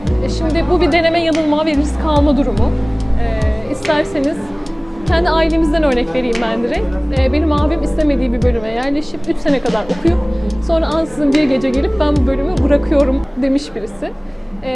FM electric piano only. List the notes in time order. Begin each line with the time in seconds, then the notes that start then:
0.04 A2 A3 B3
0.10 G3 B4
0.15 E4
2.54 A2 A3 C4
2.60 G4 B4
5.05 G3 D4 E4
5.10 A4 A#4
5.19 B4
7.54 G3 D4 E4
7.60 A4 C5
7.68 D5
10.05 G3 A3 E4
10.11 B4 C5
12.54 A3 E4
12.58 G4 B4
12.62 C5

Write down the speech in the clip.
E, şimdi bu bir deneme yanılma ve risk alma durumu. E, isterseniz kendi ailemizden örnek vereyim ben direkt. Benim abim istemediği bir bölüme yerleşip 3 sene kadar okuyup sonra ansızın bir gece gelip ben bu bölümü bırakıyorum demiş birisi.